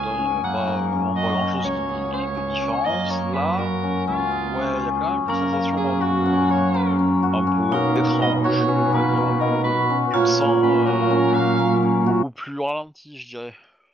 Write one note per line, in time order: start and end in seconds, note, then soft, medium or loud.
0.00 0.44 C#2 medium
0.00 0.43 A#3 medium
0.00 0.18 C#4 soft
0.00 1.16 F#4 medium
0.00 1.88 G#4 medium
0.00 0.67 A#4 medium
0.00 0.40 G#5 medium
0.19 0.92 C#4 medium
0.43 1.66 F#2 medium
0.43 2.86 A#3 medium
0.43 0.86 F#5 medium
0.68 3.10 A#4 medium
0.92 1.40 C#4 soft
1.16 3.58 F#4 medium
1.16 1.61 D#5 medium
1.40 1.64 C#4 medium
1.64 2.87 C#2 medium
1.64 2.13 C#4 medium
1.64 2.10 C#5 medium
1.89 2.37 G#4 medium
2.13 2.61 C#4 soft
2.13 2.86 C#5 medium
2.37 4.31 G#4 medium
2.61 3.34 C#4 medium
2.85 4.09 F#2 medium
2.85 5.28 A#3 medium
2.85 3.12 D#5 medium
3.10 5.52 A#4 medium
3.10 3.35 C#5 medium
3.34 3.83 C#4 soft
3.34 3.60 B4 medium
3.58 6.01 F#4 medium
3.58 4.07 A#4 medium
3.83 4.07 C#4 medium
4.07 5.27 C#2 medium
4.07 4.55 C#4 medium
4.07 5.01 F4 medium
4.31 4.80 G#4 medium
4.55 5.04 C#4 medium
4.80 7.83 G#4 medium
5.04 5.77 C#4 medium
5.28 7.73 F#2 medium
5.28 6.49 A#3 medium
5.28 7.79 C#4 medium
5.28 5.74 A#4 medium
5.53 6.74 A#4 medium
5.53 6.28 F5 soft
5.71 6.43 G#5 soft
5.77 6.25 C#4 medium
5.77 6.02 G#4 medium
6.01 6.50 F#4 medium
6.01 7.22 F#4 medium
6.26 6.98 C#4 medium
6.49 7.71 A#3 medium
6.49 6.96 C#5 medium
6.74 7.95 A#4 medium
6.99 7.46 C#4 medium
7.23 8.44 F#4 medium
7.47 8.68 C#4 medium
7.71 10.15 B2 medium
7.71 8.26 A#3 medium
7.71 9.86 D#4 medium
7.71 8.17 A#4 medium
7.71 8.46 C#5 medium
7.96 8.26 A#4 medium
8.20 8.99 B3 medium
8.20 8.32 D#5 medium
8.44 9.65 F#4 medium
8.44 8.90 C#5 medium
8.68 9.90 C#4 medium
8.93 9.47 A#3 medium
8.93 9.42 B4 medium
9.17 9.47 A#4 medium
9.40 10.20 B3 medium
9.40 9.63 A#4 medium
9.40 10.15 D#5 medium
9.64 10.87 F#4 medium
9.64 9.98 B4 medium
9.90 10.63 C#4 medium
10.12 12.24 A#2 medium
10.12 12.24 F#3 medium
10.12 12.24 A#3 medium
10.12 11.35 A#3 medium
10.12 12.24 F4 medium
10.12 12.24 F4 loud
10.12 10.59 C#5 medium
10.39 11.59 A#4 medium
10.63 11.10 C#4 medium
10.63 10.87 B4 medium
10.86 12.06 F#4 medium
10.86 11.35 A#4 medium
10.86 11.60 C#5 soft
11.02 11.74 F5 soft
11.11 11.82 C#4 medium
11.20 11.89 G#5 soft
11.34 12.24 A#3 medium
11.34 11.82 F5 medium
11.59 12.24 A#4 medium
11.82 12.24 C#4 medium
12.06 12.24 F#4 medium